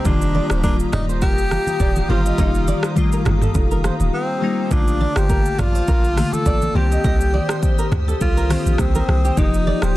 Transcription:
Already playing: ambient pad G4 A#5
0.04 808-style bass F1, synth keys D#3 G3 A#3 F4, tenor saxophone D4, ambient pad F5 D#6, kick, low conga, shaker
0.22 shaker
0.35 nylon-string guitar D5, high conga
0.50 808-style bass D1, nylon-string guitar C5, cross-stick, shaker
0.62 synth keys D#3 G3 A#3 F4, tenor saxophone D4, nylon-string guitar A#4, kick, shaker
0.79 shaker
0.92 808-style bass D#1, tenor saxophone D#4, nylon-string guitar D5, cross-stick, mid tom, high conga, low conga, shaker
1.09 nylon-string guitar C5, shaker
1.22 808-style bass F1, tenor saxophone G4, nylon-string guitar A#4, kick, low conga, shaker
1.38 shaker
1.51 cross-stick, high conga, shaker
1.67 high conga, shaker
1.80 808-style bass D#1, nylon-string guitar D5, kick, shaker
1.96 high conga, shaker
2.08 808-style bass G1, synth keys D#3 G3 A#3 G4, tenor saxophone F4, nylon-string guitar C5, high conga, low conga
2.26 nylon-string guitar D#5, shaker
2.37 808-style bass F1, synth keys D#3 G3 A#3 D#4, nylon-string guitar D#5, kick, low conga, shaker
2.55 shaker
2.68 nylon-string guitar D5, high conga, shaker
2.83 nylon-string guitar C5, cross-stick, shaker
2.95 synth keys D#3 G3 A3 F4, kick, shaker
3.04 synth keys A#3
3.12 nylon-string guitar A#4, shaker
3.25 808-style bass G1, cross-stick, mid tom, high conga, low conga, shaker
3.42 nylon-string guitar A4, mid tom, shaker
3.55 808-style bass F1, kick, low conga, shaker
3.71 nylon-string guitar A#4, high conga, shaker
3.84 nylon-string guitar C5, cross-stick, high conga, shaker
4.00 808-style bass D#1, high conga, shaker
4.14 tenor saxophone C4
4.41 synth keys D#3 G3 A#3 D#4
4.70 808-style bass A#1, synth keys D3 A3 A#3 F4, tenor saxophone D4, ambient pad F5 A5 D6, kick, low conga, shaker
4.88 shaker
5.01 nylon-string guitar D5, high conga
5.16 808-style bass G1, tenor saxophone G4, nylon-string guitar C5, cross-stick, shaker
5.30 nylon-string guitar A#4, kick, shaker
5.45 shaker
5.58 808-style bass A1, tenor saxophone F4, nylon-string guitar D5, cross-stick, mid tom, high conga, low conga, shaker
5.75 nylon-string guitar C5, shaker
5.88 808-style bass A#1, nylon-string guitar A#4, kick, low conga, shaker
6.04 shaker
6.16 synth keys D3 A3 A#3 F4, cross-stick, open hi-hat, high conga, shaker
6.33 tenor saxophone A4, high conga, shaker
6.46 808-style bass A1, nylon-string guitar D5, kick, shaker
6.62 high conga, shaker
6.74 808-style bass C2, synth keys D#3 A#3 C4 G4, ambient pad G4 C5 D#6, tenor saxophone G4, nylon-string guitar C5, high conga
6.91 nylon-string guitar D#5, shaker
7.04 808-style bass C2, nylon-string guitar D#5, kick, low conga, shaker
7.21 shaker
7.34 nylon-string guitar D5, high conga
7.49 nylon-string guitar C5, cross-stick, shaker
7.63 kick, shaker
7.79 nylon-string guitar A#4, shaker
7.92 808-style bass D2, cross-stick, mid tom, high conga, low conga, shaker
8.08 nylon-string guitar A4, shaker
8.21 808-style bass C2, tenor saxophone F4, kick, low conga, shaker
8.37 nylon-string guitar A#4, shaker
8.49 synth keys D#3 A#3 C4 G4, nylon-string guitar C5, cross-stick, open hi-hat, high conga, shaker
8.66 808-style bass A#1, high conga, shaker
8.78 808-style bass C2, tenor saxophone C4, kick, cross-stick, shaker
8.95 nylon-string guitar A#4, high conga, shaker
9.08 808-style bass C2, cross-stick, high conga
9.25 nylon-string guitar G4, shaker
9.36 808-style bass F1, synth keys F3 A#3 D#4 G4, ambient pad A#3 F4 G5, tenor saxophone D#4, kick, low conga, shaker
9.54 shaker
9.67 nylon-string guitar D5, high conga
9.82 808-style bass D1, tenor saxophone G4, nylon-string guitar C5, cross-stick, shaker

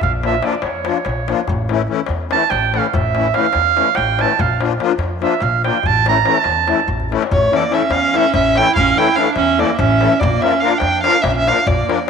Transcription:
0.01 upright bass A#1, clarinet F5, darbuka dum
0.13 darbuka tek
0.23 accordion F3 A#3 D4 F4, clarinet E5, darbuka tek
0.42 accordion F3 A#3 D4 F4, clarinet D5, darbuka tek
0.52 clarinet D5, darbuka tek
0.62 upright bass F2, clarinet C#5, darbuka tek
0.85 accordion F3 A#3 D4 F4, darbuka tek
1.05 upright bass A#1, darbuka tek
1.28 accordion F3 A#3 D4 F4, darbuka tek
1.38 darbuka tek
1.48 upright bass A1, darbuka dum
1.69 accordion E3 A3 C#4 E4, darbuka tek
1.79 darbuka tek
1.88 accordion E3 A3 C#4 E4
1.99 darbuka tek
2.06 upright bass E2, darbuka tek
2.31 accordion E3 A3 C#4 E4, clarinet A5, darbuka tek
2.41 darbuka tek
2.50 upright bass A1, clarinet G5, darbuka tek
2.74 accordion E3 A3 C#4 E4, clarinet F5, darbuka tek
2.84 clarinet F5, darbuka tek
2.94 upright bass A1, clarinet E5, darbuka dum
3.15 accordion E3 A3 C#4 E4, darbuka tek
3.24 darbuka tek
3.34 accordion E3 A3 C#4 E4, clarinet F5, darbuka tek
3.44 darbuka tek
3.53 upright bass E2, darbuka tek
3.77 accordion E3 A3 C#4 E4, darbuka tek
3.87 darbuka tek
3.95 upright bass A1, clarinet G5, darbuka tek
4.19 accordion E3 A3 C#4 E4, clarinet A5, darbuka tek
4.30 darbuka tek
4.39 upright bass A#1, clarinet F5, darbuka dum
4.61 accordion F3 A#3 D4 F4, darbuka tek
4.71 darbuka tek
4.80 accordion F3 A#3 D4 F4, darbuka tek
4.89 darbuka tek
4.98 upright bass F2, darbuka tek
5.21 accordion F3 A#3 D4 F4, clarinet E5, darbuka tek
5.32 darbuka tek
5.40 upright bass A#1, clarinet F5, darbuka tek
5.64 accordion F3 A#3 D4 F4, clarinet G5, darbuka tek
5.75 darbuka tek
5.83 upright bass A1, clarinet A5, darbuka dum
6.06 accordion E3 A3 C#4 E4, clarinet A#5, darbuka tek
6.16 darbuka tek
6.25 accordion E3 A3 C#4 E4, clarinet A5, darbuka tek
6.35 darbuka tek
6.44 upright bass E2, darbuka tek
6.67 accordion E3 A3 C#4 E4, darbuka tek
6.78 darbuka tek
6.88 upright bass A1, darbuka dum
7.00 darbuka dum
7.11 accordion E3 A3 C#4 E4, darbuka tek
7.22 darbuka tek
7.31 upright bass A1, clarinet A3, violin C#5, darbuka dum
7.52 accordion E3 A3 C#4 E4 A4, clarinet A#3, darbuka tek
7.56 violin D5
7.70 accordion E3 A3 C#4 E4 A4, clarinet C#4, violin E5, darbuka tek
7.82 darbuka tek
7.90 upright bass E2, clarinet C#4, violin F5, darbuka tek
8.13 accordion E3 A3 C#4 E4 A4, clarinet C#4, violin E5, darbuka tek
8.34 upright bass A1, clarinet C#4, violin E5, darbuka tek, darbuka dum
8.55 accordion E3 A3 C#4 E4 A4, clarinet E4, violin G5, darbuka tek
8.66 darbuka tek
8.76 upright bass A1, clarinet C#4, violin F5, darbuka dum
8.96 accordion E3 A3 C#4 E4 A4, clarinet E4, violin G5, darbuka tek
9.15 accordion E3 A3 C#4 E4 A4, clarinet D4, violin F5, darbuka tek
9.35 upright bass E2, clarinet C#4, violin E5, darbuka tek
9.58 accordion E3 A3 C#4 E4 A4, clarinet A#3, violin D5, darbuka tek
9.77 upright bass A1, clarinet C#4, violin E5, darbuka tek, darbuka dum
9.90 darbuka tek
10.01 accordion E3 A3 C#4 E4 A4, darbuka tek
10.11 darbuka tek
10.20 upright bass A#1, clarinet A#3, violin D5, darbuka dum
10.41 accordion F3 A#3 D4 F4 A#4, clarinet C#4, violin E5, darbuka tek
10.60 accordion F3 A#3 D4 F4 A#4, clarinet D4, violin F5
10.78 upright bass F2, clarinet D4, violin G5, darbuka tek
11.03 accordion F3 A#3 D4 F4 A#4, clarinet D4, violin F5, darbuka tek
11.22 upright bass A#1, clarinet A#3, violin E5, darbuka tek, darbuka dum
11.29 clarinet C#4, violin E5
11.35 clarinet C#4, violin E5, darbuka tek
11.47 accordion F3 A#3 D4 F4 A#4, clarinet D4, violin F5, darbuka tek
11.58 darbuka tek
11.67 upright bass A#1, clarinet A#3, violin D5, darbuka dum
11.78 darbuka tek
11.87 accordion F3 A#3 D4 F4 A#4, darbuka tek
11.98 darbuka tek
12.06 accordion F3 A#3

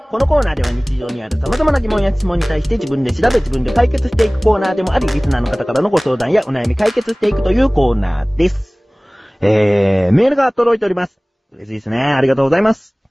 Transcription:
0.20 fm bass G1, kick, closed hi-hat
0.42 closed hi-hat
0.57 fm bass G1, kick
0.65 synth stab F4 G4 A4 A#4 D5, clap, closed hi-hat
0.87 fm bass G1, closed hi-hat
1.01 synth stab F4 G4 A4 A#4 D5
1.09 snare, closed hi-hat
1.31 fm bass D2, kick, closed hi-hat
1.46 fm bass D1, synth stab F4 G4 A4 A#4 D5, closed hi-hat
1.54 clap, closed hi-hat
1.68 kick, closed hi-hat
1.76 closed hi-hat
1.90 synth stab F4 G4 A4 A#4 D5, snare
1.98 fm bass G1, closed hi-hat
2.20 closed hi-hat
2.35 fm bass G1
2.42 synth stab F4 G4 A4 A#4 D5, clap, closed hi-hat
2.65 fm bass G1, closed hi-hat
2.79 synth stab F4 G4 A4 A#4 D5
2.87 closed hi-hat
3.09 fm bass D2, kick, closed hi-hat
3.24 fm bass D1, synth stab F4 G4 A4 A#4 D5, snare, closed hi-hat
3.31 clap, closed hi-hat
3.46 closed hi-hat
3.53 closed hi-hat
3.68 synth stab D#4 G4 A#4 C5 D5, snare
3.76 fm bass C2, kick, closed hi-hat
3.98 closed hi-hat
4.12 fm bass C2, kick
4.20 synth stab D#4 G4 A#4 C5 D5, clap, closed hi-hat
4.42 fm bass C2, closed hi-hat
4.57 synth stab D#4 G4 A#4 C5 D5
4.65 snare, closed hi-hat
4.87 fm bass G1, kick, closed hi-hat
5.01 fm bass G1, synth stab D#4 G4 A#4 C5 D5, closed hi-hat
5.09 clap, closed hi-hat
5.24 kick, closed hi-hat
5.31 closed hi-hat
5.46 synth stab F4 G4 G#4 C5 D#5, snare
5.54 closed hi-hat
5.76 closed hi-hat
5.98 clap, closed hi-hat
6.20 closed hi-hat
6.42 closed hi-hat
6.65 kick, closed hi-hat
6.79 snare, closed hi-hat
6.87 clap, closed hi-hat
7.01 closed hi-hat
7.09 closed hi-hat
7.24 snare
7.31 fm bass G1, synth stab F4 G4 A4 A#4 D5

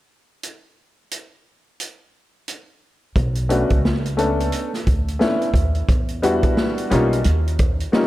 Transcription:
0.43 closed hi-hat
1.11 closed hi-hat
1.80 closed hi-hat
2.48 closed hi-hat
3.16 upright bass B1, kick, closed hi-hat
3.35 closed hi-hat
3.49 upright piano A3 B3 C#4 D4 F#4, closed hi-hat
3.70 upright bass C#2, kick, closed hi-hat
3.85 snare
4.05 closed hi-hat
4.17 upright piano A3 B3 C#4 D4 A4, closed hi-hat
4.40 closed hi-hat
4.52 closed hi-hat
4.74 snare, closed hi-hat
4.87 upright bass D2, kick, closed hi-hat
5.08 closed hi-hat
5.19 upright piano A3 B3 C#4 D4 E4, snare
5.41 closed hi-hat
5.54 upright bass D#2, kick, closed hi-hat
5.75 closed hi-hat
5.89 upright bass E2, kick, closed hi-hat
6.08 closed hi-hat
6.22 upright piano G3 B3 D4 E4 F#4, closed hi-hat
6.43 kick, closed hi-hat
6.57 snare
6.78 closed hi-hat
6.90 upright bass B1, upright piano G3 A#3 C#4 D#4 F4, snare, closed hi-hat
7.13 closed hi-hat
7.24 upright bass D#2, closed hi-hat
7.47 closed hi-hat
7.59 kick, closed hi-hat
7.80 closed hi-hat
7.92 upright piano G3 A#3 C#4 D#4 F4, snare

